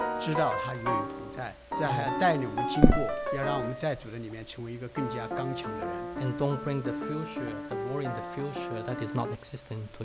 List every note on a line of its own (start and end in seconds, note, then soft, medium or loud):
0.00 0.32 B2 medium
0.00 0.32 D#3 soft
0.00 0.32 A#3 medium
0.00 0.32 A#4 medium
0.00 0.32 D#5 medium
0.00 0.32 F#5 medium
0.00 0.32 A#5 medium
0.35 0.52 B4 medium
0.35 0.52 D#5 medium
0.35 0.51 F#5 medium
0.35 0.51 B5 medium
0.51 0.83 C5 medium
0.51 0.83 C6 loud
0.85 1.34 D#3 medium
0.85 1.35 G3 medium
0.85 1.35 C#4 medium
0.85 0.96 C#5 medium
0.85 0.96 G5 medium
0.85 0.97 A#5 medium
0.85 0.96 C#6 loud
1.71 1.87 D#3 medium
1.71 1.87 G3 soft
1.71 1.87 C#4 medium
1.71 1.88 A#5 medium
1.89 2.05 G#5 medium
2.06 2.55 D3 medium
2.06 2.56 F#3 medium
2.06 2.56 C#4 medium
2.06 2.54 A5 loud
2.57 2.72 D3 soft
2.57 2.72 F#3 soft
2.57 2.73 C#4 medium
2.57 2.74 G#5 loud
2.75 2.91 F#5 medium
2.92 3.08 E5 medium
3.09 3.25 D5 medium
3.26 3.42 C#5 medium
3.42 3.65 B2 medium
3.42 3.65 A3 medium
3.42 3.65 D#4 medium
3.42 3.90 D#5 medium
4.96 5.24 A3 medium
4.96 5.24 A4 medium
5.31 5.59 F3 medium
5.31 5.59 F4 medium
5.64 5.78 A3 medium
5.64 5.78 A4 medium
5.82 6.10 F3 medium
5.82 6.10 F4 medium
6.15 6.44 D3 medium
6.15 6.44 D4 medium
6.50 6.78 A3 medium
6.50 6.79 A4 medium
6.84 6.99 D3 medium
6.84 6.99 D4 medium
7.01 7.29 A3 medium
7.01 7.30 A4 medium
7.36 7.64 D3 medium
7.36 7.64 D4 medium
7.71 7.99 G3 medium
7.71 7.99 G4 medium
8.05 8.33 F3 medium
8.05 8.33 F4 medium
8.39 8.53 G3 medium
8.39 8.53 G4 medium
8.55 8.84 F3 medium
8.55 8.84 F4 medium
8.89 9.18 D3 medium
8.89 9.18 D4 medium
9.25 9.35 G#3 medium
9.25 9.35 G#4 medium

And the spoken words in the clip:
知道他与我们同在， 这样还要带领我们经过，要让我们在主的里面成为一个更加刚强的人。And don't bring the future, the worry in the future that is not existing to